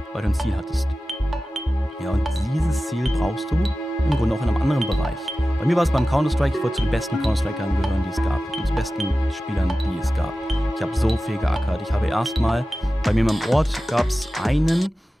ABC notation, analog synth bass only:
X:1
M:4/4
L:1/16
Q:"Swing 16ths" 1/4=129
K:C#m
V:1 name="Analog synth bass" clef=bass
z2 C,, C,,2 z C,,2 z2 G,,,2 z2 C,,2 | z2 C,, C,,2 z C,,2 z2 G,,,2 z2 C,,2 | z2 C,, C,,2 z C,,2 z2 G,,,2 z2 C,,2 | z2 C,, C,,2 z C,,2 z2 G,,,2 z2 C,,2 |
z2 C,, C,,2 z C,,2 z2 G,,,2 z2 C,,2 | z2 C,, C,,2 z C,,2 z2 G,,,2 z2 C,,2 | z2 C,, C,,2 z C,,2 z2 C,,2 z2 G,,,2 | z16 |]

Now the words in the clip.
Weil du ein Ziel hattest. Ja, und dieses Ziel brauchst du, im Grunde auch in einem anderen Bereich. Bei mir war es beim Counter-Strike, ich wollte zu den besten Counter-Strikern gehören, die es gab, und zu besten Spielern, die es gab. Ich habe so viel geackert. Ich habe erstmal, bei mir im Ort gab es einen,